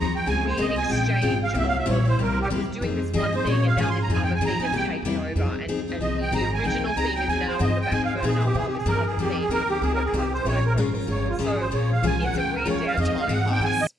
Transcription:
Already playing: upright bass D#2, accordion A#5
0.13 accordion G5, muted upright bass stroke
0.26 upright bass C#2, steel-string acoustic guitar C#3 G#3 C4 F4 G#4, accordion G#5
0.48 accordion C5
0.57 upright bass C2, steel-string acoustic guitar C#3 G#3 C4 F4 G#4, accordion D#5
0.76 steel-string acoustic guitar C4 F4 G#4, accordion G#5
0.89 upright bass A#1, steel-string acoustic guitar C#3 G#3 C4 F4 G#4, accordion G5
1.22 upright bass G#1, steel-string acoustic guitar C#3 G#3 C4 F4 G#4
1.43 accordion F5
1.54 upright bass C2, steel-string acoustic guitar C3 G3 A#3 E4 G4, accordion E5
1.68 accordion F5
1.79 accordion E5
1.86 upright bass A#1, steel-string acoustic guitar C3 G3 A#3 E4 G4
1.90 accordion C#5
2.05 steel-string acoustic guitar A#3 E4 G4, accordion C5
2.18 upright bass C2, steel-string acoustic guitar C3 G3 A#3 E4 G4
2.22 accordion A#4
2.41 accordion G4
2.50 upright bass C#2, steel-string acoustic guitar C3 G3 A#3 E4 G4
2.69 muted upright bass stroke
2.81 upright bass F2, steel-string acoustic guitar F3 C4 D#4 G#4
3.13 upright bass G2, steel-string acoustic guitar F3 C4 D#4 G#4, accordion D#5
3.33 steel-string acoustic guitar C4 D#4 G#4, accordion C5
3.45 upright bass A#2, steel-string acoustic guitar F3 G#3 C#4 F4 A#4, accordion C#5
3.67 accordion F5
3.76 upright bass G#2, steel-string acoustic guitar F3 G#3 C#4 F4 A#4, accordion G#5
3.90 accordion C6
4.02 accordion A#5
4.09 upright bass F2, steel-string acoustic guitar F3 C4 D#4 G#4
4.13 accordion G#5
4.24 accordion G5
4.35 accordion G#5
4.40 upright bass G2, steel-string acoustic guitar F3 C4 D#4 G#4
4.45 accordion A#5
4.59 steel-string acoustic guitar C4 D#4 G#4, muted upright bass stroke
4.63 accordion G#5
4.71 upright bass C2, steel-string acoustic guitar C3 G3 A#3 E4 G4
4.76 accordion G5
4.90 muted upright bass stroke
5.02 upright bass E2, steel-string acoustic guitar C3 G3 A#3 E4
5.07 steel-string acoustic guitar G4
5.35 upright bass F2, steel-string acoustic guitar F3 C4 D#4 G#4
5.54 muted upright bass stroke
5.66 upright bass C#2, steel-string acoustic guitar F3 C4 D#4 G#4
5.88 steel-string acoustic guitar C4 D#4 G#4
5.99 upright bass C2, steel-string acoustic guitar F3 C4 D#4 G#4, accordion D#5
6.22 accordion G5
6.31 upright bass G#1, steel-string acoustic guitar F3 C4 D#4 G#4, accordion A#5
6.54 accordion G#5
6.63 upright bass C2, steel-string acoustic guitar F3 C4 D#4 G#4, accordion G5
6.84 accordion G#5
6.96 upright bass C#2, steel-string acoustic guitar F3 C4 D#4 G#4, accordion A#5
7.15 steel-string acoustic guitar C4 D#4 G#4, accordion G5
7.27 upright bass D#2, steel-string acoustic guitar F3 C4 D#4 G#4, accordion G#5
7.47 accordion C5, muted upright bass stroke
7.59 upright bass G2, steel-string acoustic guitar F3 C4 D#4 G#4, accordion D#5
7.81 accordion G5
7.91 upright bass G#2, steel-string acoustic guitar F3 C4 D#4 G#4, accordion G#5
8.05 accordion F5
8.16 accordion C5
8.22 upright bass A#2, steel-string acoustic guitar F3 C4 D#4 G#4
8.27 accordion G#4
8.41 steel-string acoustic guitar C4 D#4 G#4
8.45 accordion G4
8.54 upright bass C3, steel-string acoustic guitar F3 C4 D#4 G#4, accordion G#4
8.68 accordion G4
8.77 accordion G#4
8.86 upright bass G2, steel-string acoustic guitar F3 C4 D#4 G#4, accordion A#4
9.07 accordion G#4
9.17 upright bass F2, steel-string acoustic guitar F3 C4 D#4 G#4, accordion G4
9.39 accordion G#4
9.49 upright bass D#2, steel-string acoustic guitar F3 C4 D#4 G#4, accordion A#4
9.68 steel-string acoustic guitar C4 D#4 G#4, accordion G4
9.81 upright bass C#2, steel-string acoustic guitar F3 C4 D#4 G#4, accordion G#4
9.94 accordion A#4
10.05 accordion G#4
10.12 upright bass C2, steel-string acoustic guitar F3 C4 D#4 G#4
10.17 accordion G4
10.34 accordion C5
10.44 upright bass A#1, steel-string acoustic guitar F3 G#3 C#4 F4 A#4, accordion C#5
10.66 accordion A#4
10.76 upright bass G#1, steel-string acoustic guitar F3 G#3 C#4 F4 A#4
10.95 steel-string acoustic guitar C#4 F4 A#4
11.07 upright bass G1, steel-string acoustic guitar F3 G#3 C#4 F4 A#4, accordion C#5
11.29 accordion F4
11.39 upright bass G#1, steel-string acoustic guitar F3 G#3 C#4 F4 A#4
11.43 accordion G#4
11.60 accordion C5
11.70 upright bass A#1, steel-string acoustic guitar F3 G#3 C#4 F4 A#4, accordion C#5
11.93 accordion F5
12.02 upright bass C2, steel-string acoustic guitar F3 G#3 C#4 F4 A#4, accordion G#5
12.22 steel-string acoustic guitar C#4 F4 A#4, accordion F#5
12.33 upright bass C#2, steel-string acoustic guitar F3 G#3 C#4 F4 A#4
12.38 accordion G5
12.56 accordion A#4
12.65 upright bass D#2, steel-string acoustic guitar F3 G#3 C#4 F4 A#4, accordion C#5
12.87 accordion F5
12.97 upright bass F2, steel-string acoustic guitar F3 C4 D#4 G#4, accordion D#5
13.15 accordion F5, muted upright bass stroke
13.28 upright bass G#2, steel-string acoustic guitar F3 C4 D#4 G#4
13.33 accordion F#5
13.47 steel-string acoustic guitar C4 D#4 G#4
13.52 accordion G5
13.60 upright bass D#3, steel-string acoustic guitar F3 C4 D#4 G#4
13.64 accordion G#5
13.82 accordion D#5

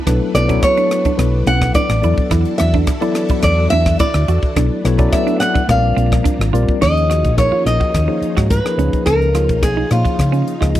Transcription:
Already playing: string machine A3 B3 D4
0.06 fingered electric bass B1, tine electric piano F#3 B3 E4 A4 B4, clean electric guitar D4, kick, cross-stick, closed hi-hat
0.34 fingered electric bass B1, tine electric piano F#3 B3 E4 A4 B4, nylon-string guitar D5, cross-stick, closed hi-hat
0.48 tine electric piano F#3 B3 E4 A4 C#5, clean electric guitar C#4, kick, closed hi-hat
0.63 nylon-string guitar C#5, kick, cross-stick, closed hi-hat
0.77 clean electric guitar D4, closed hi-hat
0.91 cross-stick, closed hi-hat
1.05 clean electric guitar D4, muted fingered electric bass stroke, kick, closed hi-hat
1.17 fingered electric bass B1, tine electric piano F#3 B3 E4 A4 B4, kick, cross-stick, closed hi-hat
1.46 fingered electric bass B1, clean electric guitar C#4, nylon-string guitar F#5, closed hi-hat
1.61 kick, cross-stick
1.74 clean electric guitar D4, nylon-string guitar D5, kick, closed hi-hat
1.89 fingered electric bass A1, cross-stick, closed hi-hat
2.02 fingered electric bass E2, string machine E3 E4 F#4 A4, tine electric piano F#3 B3 E4 A4 D5, clean electric guitar E4, closed hi-hat
2.18 kick
2.31 fingered electric bass E2, clean electric guitar E4, kick, cross-stick, closed hi-hat
2.45 closed hi-hat
2.58 fingered electric bass E2, nylon-string guitar E5, cross-stick, closed hi-hat
2.74 clean electric guitar D4, kick
2.87 kick, cross-stick, closed hi-hat
3.01 tine electric piano F#3 B3 E4 A4 D5, clean electric guitar E4, closed hi-hat
3.15 cross-stick, closed hi-hat
3.29 clean electric guitar E4, muted fingered electric bass stroke, kick, closed hi-hat
3.42 fingered electric bass E2, nylon-string guitar D5, kick, cross-stick, closed hi-hat
3.70 fingered electric bass E2, clean electric guitar D4, nylon-string guitar E5, closed hi-hat
3.86 kick, cross-stick
3.99 clean electric guitar E4, nylon-string guitar D5, kick, closed hi-hat
4.14 fingered electric bass D2, cross-stick, closed hi-hat
4.28 fingered electric bass E2, clean electric guitar F#4, closed hi-hat
4.43 kick
4.54 fingered electric bass B1, tine electric piano F#3 B3 E4 A4 D5, string machine A3 B3 D4, clean electric guitar D4, kick, cross-stick, closed hi-hat
4.84 fingered electric bass B1, tine electric piano F#3 B3 E4 A4 C#5, cross-stick, closed hi-hat
4.98 tine electric piano F#3 B3 E4 A4 D5, clean electric guitar C#4, kick, closed hi-hat
5.12 nylon-string guitar E5, kick, cross-stick, closed hi-hat
5.27 clean electric guitar D4, closed hi-hat
5.40 nylon-string guitar F#5, cross-stick, closed hi-hat
5.54 clean electric guitar D4, muted fingered electric bass stroke, kick, closed hi-hat
5.68 fingered electric bass A#1, string machine F3 A#3, tine electric piano G3 C4 F4 A#4 D5, nylon-string guitar F5, kick, cross-stick, closed hi-hat
5.97 fingered electric bass A#1, clean electric guitar C4, closed hi-hat
6.12 kick, cross-stick
6.24 clean electric guitar D4, kick, closed hi-hat
6.39 fingered electric bass G#1, cross-stick, closed hi-hat
6.53 fingered electric bass A#1, tine electric piano G3 C4 F4 A#4 D5, clean electric guitar F4, closed hi-hat
6.69 kick
6.80 fingered electric bass D#2, string machine D#3 C#4 D#4 F4, tine electric piano F3 A#3 D#4 G#4 C#5, clean electric guitar C#4, nylon-string guitar D#5, kick, cross-stick, crash
6.97 closed hi-hat
7.10 clean electric guitar F#4, cross-stick, closed hi-hat
7.24 fingered electric bass A#1, kick, closed hi-hat
7.37 tine electric piano F3 A#3 D#4 G#4 A#4, nylon-string guitar C#5, kick, cross-stick, closed hi-hat
7.52 clean electric guitar F4, muted fingered electric bass stroke
7.66 fingered electric bass A#1, nylon-string guitar D#5, cross-stick, closed hi-hat
7.80 clean electric guitar F#4, kick
7.94 fingered electric bass D#2, kick, cross-stick, closed hi-hat
8.08 tine electric piano F3 A#3 D#4 G#4 C#5, clean electric guitar D#4
8.22 muted fingered electric bass stroke, closed hi-hat
8.37 fingered electric bass G#2, clean electric guitar F#4, kick, cross-stick, closed hi-hat
8.50 nylon-string guitar B4, kick, closed hi-hat
8.65 tine electric piano F3 A#3 D#4 G#4 A#4, cross-stick
8.78 fingered electric bass C#2, string machine C#3 D#4 F4, tine electric piano F3 A#3 D#4 G#4 C#5, clean electric guitar C#4, closed hi-hat
8.93 kick, closed hi-hat
9.06 fingered electric bass C#2, clean electric guitar C#4, nylon-string guitar A#4, kick, cross-stick, closed hi-hat
9.22 closed hi-hat
9.34 tine electric piano F3 A#3 D#4 G#4 C#5, clean electric guitar F4, cross-stick, closed hi-hat
9.49 fingered electric bass B1, kick, closed hi-hat
9.63 nylon-string guitar G#4, kick, cross-stick, closed hi-hat
9.77 clean electric guitar D#4
9.91 fingered electric bass A#2, tine electric piano F3 A#3 D#4 G#4 C#5, nylon-string guitar F4, cross-stick, closed hi-hat
10.05 clean electric guitar F4, kick, closed hi-hat
10.19 fingered electric bass C#3, kick, cross-stick, closed hi-hat
10.32 clean electric guitar C#4, closed hi-hat
10.48 closed hi-hat
10.61 fingered electric bass C#2, tine electric piano F3 A#3 D#4 G#4 D#5, clean electric guitar F4, kick, cross-stick, closed hi-hat
10.75 kick, closed hi-hat

